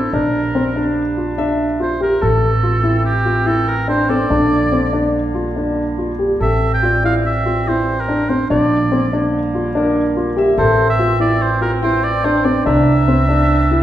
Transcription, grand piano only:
0.14 0.39 D4 medium
0.55 0.68 C4 medium
0.76 1.01 D4 medium
1.17 1.30 F4 medium
1.38 1.64 D4 medium
1.80 1.93 F4 medium
2.01 2.13 G4 medium
2.21 2.47 A4 medium
2.63 2.76 F4 medium
2.84 3.09 E4 medium
3.25 3.38 F4 medium
3.46 3.72 E4 medium
3.88 4.01 D4 medium
4.09 4.22 C4 medium
4.30 4.56 D4 medium
4.72 4.85 C4 medium
4.93 5.19 D4 medium
5.35 5.48 F4 medium
5.56 5.82 D4 medium
5.98 6.11 F4 medium
6.19 6.32 G4 medium
6.40 6.66 A4 medium
6.83 6.96 F4 medium
7.04 7.30 E4 medium
7.46 7.59 F4 medium
7.68 7.93 E4 medium
8.08 8.21 D4 medium
8.29 8.42 C4 medium
8.50 8.76 D4 medium
8.92 9.04 C4 medium
9.13 9.38 D4 medium
9.55 9.67 F4 medium
9.75 10.00 D4 medium
10.17 10.29 F4 medium
10.37 10.49 G4 medium
10.58 10.83 A4 medium
10.99 11.12 F4 medium
11.20 11.45 E4 medium
11.61 11.74 F4 medium
11.83 12.08 E4 medium
12.24 12.37 D4 medium
12.45 12.57 C4 medium
12.66 12.91 D4 medium
13.08 13.21 C4 medium
13.29 13.54 D4 medium
13.71 13.83 E4 medium

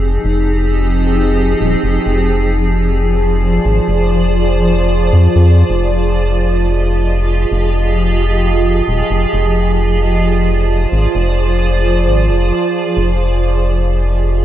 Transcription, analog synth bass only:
0.00 0.18 F1 medium
0.24 1.54 F1 medium
1.61 1.75 D#1 medium
1.83 1.98 F1 medium
2.06 3.59 F1 medium
3.65 3.80 G#1 loud
3.88 5.12 F1 loud
5.13 5.28 F2 medium
5.36 5.63 F2 loud
5.70 7.45 F1 loud
7.52 8.82 F1 loud
8.88 9.03 D#1 medium
9.11 9.25 F1 medium
9.33 10.86 F1 medium
10.92 11.07 G#1 loud
11.15 12.08 F1 medium
12.06 12.30 G#1 medium
12.29 12.51 F1 medium
12.97 14.44 F1 medium

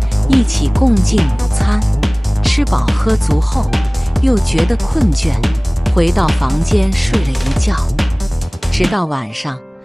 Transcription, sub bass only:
0.12 0.22 G#1 medium
0.23 0.33 G#1 medium
0.54 0.65 G#1 medium
0.65 0.75 G#1 medium
0.97 1.07 G#1 loud
1.08 1.18 G#1 medium
1.39 1.50 G#1 loud
1.50 1.60 G#1 medium
1.82 1.92 G#1 loud
1.93 2.03 G#1 medium
2.24 2.35 G#1 medium
2.36 2.45 G#1 medium
2.67 2.78 G#1 loud
2.78 2.88 G#1 medium
3.09 3.20 G#1 loud
3.21 3.31 G#1 medium
3.52 3.63 E1 loud
3.63 3.73 E1 medium
3.94 4.05 E1 loud
4.06 4.16 E1 medium
4.37 4.48 E1 loud
4.48 4.58 E1 medium
4.80 4.90 E1 loud
4.91 5.01 E1 medium
5.22 5.33 E1 medium
5.34 5.43 E1 medium
5.65 5.75 E1 medium
5.76 5.86 E1 medium
6.07 6.18 E1 loud
6.19 6.28 E1 medium
6.50 6.61 E1 loud
6.61 6.71 E1 medium
6.93 7.03 E1 loud
7.04 7.14 E1 medium
7.35 7.46 E1 medium
7.46 7.56 E1 medium
7.78 7.88 E1 loud
7.89 7.99 E1 medium
8.20 8.31 E1 loud
8.31 8.41 E1 medium
8.63 8.73 E1 medium
8.74 8.84 E1 medium

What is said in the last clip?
一起共进午餐。吃饱喝足后，又觉得困倦，回到房间睡了一觉。直到晚上，